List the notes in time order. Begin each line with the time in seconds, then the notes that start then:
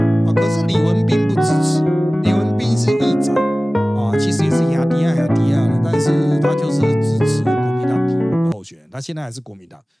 Already playing: A2 G#4
0.00 E3 C#4 E4
0.36 E3 B4
0.73 A2 A4
1.11 C#3 G#4
1.36 D3 F#4
1.48 D#3 F#3 C#4 D#4
1.75 D#4
1.86 F3
2.13 F#3
2.25 G#2 G#3 C4 D#4 F#4
2.63 A#2
2.87 C3 G#4
3.00 C#3 G#3 C4 F4
3.27 F4
3.36 G#3 C5
3.75 G#2 A#4
4.13 C#3 G#4
4.39 D#3 G4
4.51 E3 B3
4.78 B3
4.90 B3
5.18 D4
5.29 A2 E3 C#4 E4 G4
5.56 E4
5.68 B2
5.93 C#3 A4
6.05 D3 F#3 C#4 E4
6.31 E4
6.43 F#3 B4
6.68 C#4
6.80 A2 A4
7.20 D3 G#4
7.45 C#3 F#4
7.57 B2
7.83 C#4
7.95 F#3
8.20 A3
8.32 E3